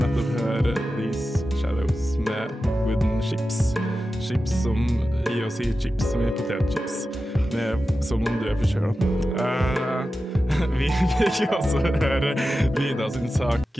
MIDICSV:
0, 0, Header, 1, 5, 480
1, 0, Start_track
1, 0, Tempo, 750000
1, 6, Time_signature, 4, 2, 24, 8
1, 8730, End_track
2, 0, Start_track
2, 0, Title_t, "Tine electric piano"
2, 0, Program_c, 0, 4
2, 0, Control_c, 0, 64, 127
2, 0, Note_on_c, 0, 49, 68
2, 0, Note_on_c, 0, 56, 63
2, 0, Note_on_c, 0, 64, 65
2, 0, Note_on_c, 0, 71, 77
2, 1654, Note_off_c, 0, 49, 0
2, 1660, Note_off_c, 0, 56, 0
2, 1667, Note_off_c, 0, 64, 0
2, 1670, Note_on_c, 0, 45, 71
2, 1685, Note_on_c, 0, 57, 63
2, 1695, Note_off_c, 0, 71, 0
2, 1696, Control_c, 0, 64, 0
2, 1697, Note_on_c, 0, 66, 62
2, 1711, Note_on_c, 0, 73, 78
2, 1804, Control_c, 0, 64, 127
2, 3573, Note_off_c, 0, 45, 0
2, 3580, Note_off_c, 0, 57, 0
2, 3586, Note_off_c, 0, 66, 0
2, 3593, Note_off_c, 0, 73, 0
2, 3831, Note_on_c, 0, 56, 76
2, 3841, Note_on_c, 0, 62, 68
2, 3851, Note_on_c, 0, 66, 67
2, 3853, Control_c, 0, 64, 0
2, 3862, Note_on_c, 0, 71, 70
2, 3871, Note_on_c, 0, 73, 78
2, 3975, Control_c, 0, 64, 127
2, 5733, Note_off_c, 0, 56, 0
2, 5738, Note_off_c, 0, 62, 0
2, 5743, Note_off_c, 0, 66, 0
2, 5748, Note_off_c, 0, 71, 0
2, 5751, Note_on_c, 0, 54, 73
2, 5753, Note_off_c, 0, 73, 0
2, 5761, Note_on_c, 0, 64, 65
2, 5772, Note_on_c, 0, 68, 68
2, 5774, Control_c, 0, 64, 0
2, 5781, Note_on_c, 0, 69, 68
2, 5792, Note_on_c, 0, 71, 82
2, 5904, Control_c, 0, 64, 127
2, 6971, Note_on_c, 0, 81, 58
2, 6974, Note_on_c, 0, 78, 48
2, 7101, Note_off_c, 0, 81, 0
2, 7103, Note_off_c, 0, 78, 0
2, 7111, Note_on_c, 0, 78, 68
2, 7337, Note_off_c, 0, 78, 0
2, 7350, Note_on_c, 0, 76, 63
2, 7354, Note_on_c, 0, 73, 54
2, 7413, Note_off_c, 0, 54, 0
2, 7418, Note_off_c, 0, 64, 0
2, 7423, Note_off_c, 0, 68, 0
2, 7428, Note_off_c, 0, 69, 0
2, 7430, Note_on_c, 0, 49, 67
2, 7434, Note_off_c, 0, 71, 0
2, 7444, Note_on_c, 0, 56, 63
2, 7454, Control_c, 0, 64, 0
2, 7458, Note_on_c, 0, 64, 66
2, 7471, Note_on_c, 0, 71, 76
2, 7560, Control_c, 0, 64, 127
2, 7576, Note_off_c, 0, 76, 0
2, 7578, Note_off_c, 0, 73, 0
2, 8730, Note_off_c, 0, 49, 0
2, 8730, Note_off_c, 0, 56, 0
2, 8730, Note_off_c, 0, 64, 0
2, 8730, Note_off_c, 0, 71, 0
2, 8730, End_track
3, 0, Start_track
3, 0, Title_t, "Nylon-string guitar"
3, 0, Program_c, 1, 24
3, 0, Note_on_c, 1, 64, 61
3, 7, Note_on_c, 1, 49, 77
3, 247, Note_on_c, 1, 59, 55
3, 486, Note_on_c, 1, 56, 61
3, 959, Note_off_c, 1, 56, 0
3, 966, Note_on_c, 1, 56, 66
3, 1438, Note_off_c, 1, 59, 0
3, 1445, Note_on_c, 1, 59, 57
3, 1686, Note_on_c, 1, 45, 79
3, 1742, Note_off_c, 1, 49, 0
3, 1742, Note_off_c, 1, 56, 0
3, 1742, Note_off_c, 1, 59, 0
3, 1767, Note_off_c, 1, 64, 0
3, 1918, Note_off_c, 1, 45, 0
3, 1925, Note_on_c, 1, 45, 78
3, 2166, Note_on_c, 1, 61, 58
3, 2406, Note_on_c, 1, 54, 58
3, 2883, Note_off_c, 1, 54, 0
3, 2886, Note_on_c, 1, 54, 65
3, 3363, Note_off_c, 1, 61, 0
3, 3365, Note_on_c, 1, 61, 60
3, 3844, Note_off_c, 1, 54, 0
3, 3846, Note_off_c, 1, 45, 0
3, 3846, Note_on_c, 1, 56, 81
3, 4087, Note_on_c, 1, 62, 57
3, 4106, Note_off_c, 1, 61, 0
3, 4328, Note_on_c, 1, 61, 63
3, 4804, Note_off_c, 1, 61, 0
3, 4807, Note_on_c, 1, 61, 65
3, 5280, Note_off_c, 1, 62, 0
3, 5288, Note_on_c, 1, 62, 55
3, 5765, Note_off_c, 1, 56, 0
3, 5767, Note_on_c, 1, 54, 82
3, 5823, Note_off_c, 1, 62, 0
3, 6008, Note_on_c, 1, 64, 57
3, 6245, Note_off_c, 1, 61, 0
3, 6248, Note_on_c, 1, 59, 61
3, 6726, Note_off_c, 1, 59, 0
3, 6728, Note_on_c, 1, 59, 66
3, 7205, Note_off_c, 1, 64, 0
3, 7208, Note_on_c, 1, 64, 60
3, 7447, Note_on_c, 1, 49, 74
3, 7503, Note_off_c, 1, 54, 0
3, 7680, Note_off_c, 1, 49, 0
3, 7687, Note_on_c, 1, 49, 81
3, 7707, Note_off_c, 1, 59, 0
3, 7925, Note_off_c, 1, 64, 0
3, 7927, Note_on_c, 1, 64, 57
3, 8168, Note_on_c, 1, 59, 57
3, 8639, Note_off_c, 1, 59, 0
3, 8647, Note_on_c, 1, 59, 68
3, 8730, Note_off_c, 1, 49, 0
3, 8730, Note_off_c, 1, 59, 0
3, 8730, Note_off_c, 1, 64, 0
3, 8730, End_track
4, 0, Start_track
4, 0, Title_t, "Analog synth bass"
4, 0, Program_c, 2, 38
4, 0, Note_on_c, 2, 37, 101
4, 131, Note_off_c, 2, 37, 0
4, 386, Note_on_c, 2, 35, 86
4, 463, Note_off_c, 2, 35, 0
4, 727, Note_on_c, 2, 37, 49
4, 782, Note_off_c, 2, 37, 0
4, 865, Note_on_c, 2, 37, 85
4, 1420, Note_off_c, 2, 37, 0
4, 1686, Note_on_c, 2, 33, 94
4, 2051, Note_off_c, 2, 33, 0
4, 2305, Note_on_c, 2, 35, 83
4, 2382, Note_off_c, 2, 35, 0
4, 2646, Note_on_c, 2, 37, 47
4, 2702, Note_off_c, 2, 37, 0
4, 2785, Note_on_c, 2, 37, 91
4, 3340, Note_off_c, 2, 37, 0
4, 3605, Note_on_c, 2, 30, 81
4, 3845, Note_on_c, 2, 32, 104
4, 3855, Note_off_c, 2, 30, 0
4, 4028, Note_off_c, 2, 32, 0
4, 4225, Note_on_c, 2, 33, 89
4, 4302, Note_off_c, 2, 33, 0
4, 4566, Note_on_c, 2, 35, 46
4, 4622, Note_off_c, 2, 35, 0
4, 4705, Note_on_c, 2, 35, 90
4, 4782, Note_off_c, 2, 35, 0
4, 4946, Note_on_c, 2, 37, 93
4, 5022, Note_off_c, 2, 37, 0
4, 5048, Note_on_c, 2, 38, 89
4, 5154, Note_off_c, 2, 38, 0
4, 5186, Note_on_c, 2, 35, 88
4, 5262, Note_off_c, 2, 35, 0
4, 5287, Note_on_c, 2, 32, 45
4, 5342, Note_off_c, 2, 32, 0
4, 5426, Note_on_c, 2, 32, 89
4, 5527, Note_on_c, 2, 44, 96
4, 5537, Note_off_c, 2, 32, 0
4, 5709, Note_off_c, 2, 44, 0
4, 5765, Note_on_c, 2, 30, 105
4, 5948, Note_off_c, 2, 30, 0
4, 6146, Note_on_c, 2, 32, 84
4, 6222, Note_off_c, 2, 32, 0
4, 6485, Note_on_c, 2, 35, 48
4, 6541, Note_off_c, 2, 35, 0
4, 6625, Note_on_c, 2, 35, 85
4, 7180, Note_off_c, 2, 35, 0
4, 7446, Note_on_c, 2, 37, 102
4, 7812, Note_off_c, 2, 37, 0
4, 8066, Note_on_c, 2, 35, 88
4, 8142, Note_off_c, 2, 35, 0
4, 8406, Note_on_c, 2, 37, 48
4, 8462, Note_off_c, 2, 37, 0
4, 8545, Note_on_c, 2, 37, 85
4, 8730, Note_off_c, 2, 37, 0
4, 8730, End_track
5, 0, Start_track
5, 0, Title_t, "Drums"
5, 6, Note_on_c, 9, 36, 102
5, 6, Note_on_c, 9, 42, 60
5, 70, Note_off_c, 9, 36, 0
5, 70, Note_off_c, 9, 42, 0
5, 245, Note_on_c, 9, 42, 58
5, 309, Note_off_c, 9, 42, 0
5, 386, Note_on_c, 9, 36, 77
5, 450, Note_off_c, 9, 36, 0
5, 486, Note_on_c, 9, 42, 61
5, 489, Note_on_c, 9, 37, 101
5, 550, Note_off_c, 9, 42, 0
5, 553, Note_off_c, 9, 37, 0
5, 724, Note_on_c, 9, 42, 72
5, 788, Note_off_c, 9, 42, 0
5, 865, Note_on_c, 9, 36, 94
5, 929, Note_off_c, 9, 36, 0
5, 966, Note_on_c, 9, 42, 64
5, 1030, Note_off_c, 9, 42, 0
5, 1206, Note_on_c, 9, 42, 58
5, 1208, Note_on_c, 9, 36, 84
5, 1270, Note_off_c, 9, 42, 0
5, 1272, Note_off_c, 9, 36, 0
5, 1446, Note_on_c, 9, 42, 71
5, 1449, Note_on_c, 9, 37, 107
5, 1510, Note_off_c, 9, 42, 0
5, 1513, Note_off_c, 9, 37, 0
5, 1686, Note_on_c, 9, 36, 86
5, 1686, Note_on_c, 9, 42, 67
5, 1750, Note_off_c, 9, 36, 0
5, 1750, Note_off_c, 9, 42, 0
5, 1926, Note_on_c, 9, 36, 102
5, 1926, Note_on_c, 9, 42, 59
5, 1990, Note_off_c, 9, 36, 0
5, 1990, Note_off_c, 9, 42, 0
5, 2164, Note_on_c, 9, 42, 57
5, 2228, Note_off_c, 9, 42, 0
5, 2305, Note_on_c, 9, 36, 83
5, 2369, Note_off_c, 9, 36, 0
5, 2406, Note_on_c, 9, 42, 59
5, 2409, Note_on_c, 9, 37, 103
5, 2470, Note_off_c, 9, 42, 0
5, 2473, Note_off_c, 9, 37, 0
5, 2645, Note_on_c, 9, 42, 72
5, 2709, Note_off_c, 9, 42, 0
5, 2785, Note_on_c, 9, 36, 86
5, 2849, Note_off_c, 9, 36, 0
5, 2886, Note_on_c, 9, 42, 66
5, 2950, Note_off_c, 9, 42, 0
5, 3126, Note_on_c, 9, 42, 61
5, 3190, Note_off_c, 9, 42, 0
5, 3365, Note_on_c, 9, 42, 76
5, 3368, Note_on_c, 9, 37, 111
5, 3429, Note_off_c, 9, 42, 0
5, 3432, Note_off_c, 9, 37, 0
5, 3607, Note_on_c, 9, 42, 67
5, 3671, Note_off_c, 9, 42, 0
5, 3845, Note_on_c, 9, 42, 56
5, 3846, Note_on_c, 9, 36, 102
5, 3909, Note_off_c, 9, 42, 0
5, 3910, Note_off_c, 9, 36, 0
5, 4084, Note_on_c, 9, 42, 55
5, 4148, Note_off_c, 9, 42, 0
5, 4226, Note_on_c, 9, 36, 80
5, 4290, Note_off_c, 9, 36, 0
5, 4327, Note_on_c, 9, 42, 60
5, 4330, Note_on_c, 9, 37, 106
5, 4391, Note_off_c, 9, 42, 0
5, 4394, Note_off_c, 9, 37, 0
5, 4565, Note_on_c, 9, 42, 73
5, 4629, Note_off_c, 9, 42, 0
5, 4705, Note_on_c, 9, 36, 85
5, 4769, Note_off_c, 9, 36, 0
5, 4808, Note_on_c, 9, 42, 64
5, 4872, Note_off_c, 9, 42, 0
5, 5046, Note_on_c, 9, 42, 60
5, 5048, Note_on_c, 9, 36, 83
5, 5110, Note_off_c, 9, 42, 0
5, 5112, Note_off_c, 9, 36, 0
5, 5286, Note_on_c, 9, 42, 71
5, 5289, Note_on_c, 9, 37, 110
5, 5350, Note_off_c, 9, 42, 0
5, 5353, Note_off_c, 9, 37, 0
5, 5527, Note_on_c, 9, 36, 81
5, 5527, Note_on_c, 9, 42, 70
5, 5591, Note_off_c, 9, 36, 0
5, 5591, Note_off_c, 9, 42, 0
5, 5766, Note_on_c, 9, 36, 104
5, 5766, Note_on_c, 9, 42, 60
5, 5830, Note_off_c, 9, 36, 0
5, 5830, Note_off_c, 9, 42, 0
5, 6005, Note_on_c, 9, 42, 57
5, 6069, Note_off_c, 9, 42, 0
5, 6146, Note_on_c, 9, 36, 77
5, 6210, Note_off_c, 9, 36, 0
5, 6246, Note_on_c, 9, 42, 61
5, 6248, Note_on_c, 9, 37, 106
5, 6310, Note_off_c, 9, 42, 0
5, 6312, Note_off_c, 9, 37, 0
5, 6484, Note_on_c, 9, 42, 73
5, 6548, Note_off_c, 9, 42, 0
5, 6625, Note_on_c, 9, 36, 88
5, 6689, Note_off_c, 9, 36, 0
5, 6728, Note_on_c, 9, 42, 64
5, 6792, Note_off_c, 9, 42, 0
5, 6967, Note_on_c, 9, 42, 59
5, 7031, Note_off_c, 9, 42, 0
5, 7207, Note_on_c, 9, 42, 72
5, 7210, Note_on_c, 9, 37, 106
5, 7271, Note_off_c, 9, 42, 0
5, 7274, Note_off_c, 9, 37, 0
5, 7448, Note_on_c, 9, 42, 66
5, 7512, Note_off_c, 9, 42, 0
5, 7686, Note_on_c, 9, 36, 98
5, 7687, Note_on_c, 9, 42, 58
5, 7750, Note_off_c, 9, 36, 0
5, 7751, Note_off_c, 9, 42, 0
5, 7925, Note_on_c, 9, 42, 57
5, 7989, Note_off_c, 9, 42, 0
5, 8066, Note_on_c, 9, 36, 78
5, 8130, Note_off_c, 9, 36, 0
5, 8167, Note_on_c, 9, 42, 60
5, 8169, Note_on_c, 9, 37, 108
5, 8231, Note_off_c, 9, 42, 0
5, 8233, Note_off_c, 9, 37, 0
5, 8405, Note_on_c, 9, 42, 70
5, 8469, Note_off_c, 9, 42, 0
5, 8545, Note_on_c, 9, 36, 88
5, 8609, Note_off_c, 9, 36, 0
5, 8647, Note_on_c, 9, 42, 66
5, 8711, Note_off_c, 9, 42, 0
5, 8730, End_track
0, 0, End_of_file